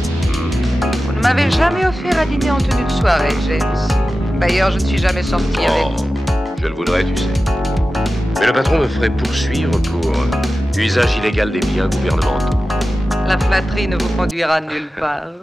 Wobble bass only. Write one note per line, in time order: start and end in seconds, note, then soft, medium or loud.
0.04 0.49 E2 loud
0.52 0.79 B1 loud
0.82 1.21 C#2 loud
1.23 1.51 F#2 loud
2.12 2.40 G#1 loud
2.42 2.70 C2 loud
2.71 2.99 F#1 loud
3.01 3.88 G#1 loud
3.90 4.18 A1 loud
4.20 4.35 A1 loud
4.38 4.48 A1 loud
4.49 4.77 A1 loud
4.79 5.24 C#2 loud
5.27 5.54 E1 loud
5.57 5.96 A1 loud
5.98 6.26 C#2 medium
6.87 7.15 F#1 loud
7.16 7.45 A1 loud
7.47 7.92 F#1 loud
7.95 8.34 A1 loud
8.66 8.93 C#2 loud
8.95 9.10 C#2 medium
9.13 9.23 C#2 loud
9.25 9.53 C#2 loud
9.54 10.00 E2 loud
10.03 10.29 B1 loud
10.32 10.72 C#2 loud
10.73 11.01 F#2 loud
11.62 11.90 G#1 loud
11.92 12.20 C2 loud
12.22 12.50 F#1 loud
12.52 13.39 G#1 loud
13.41 13.69 A1 loud
13.70 13.86 A1 loud
13.89 13.98 A1 loud
14.00 14.28 A1 loud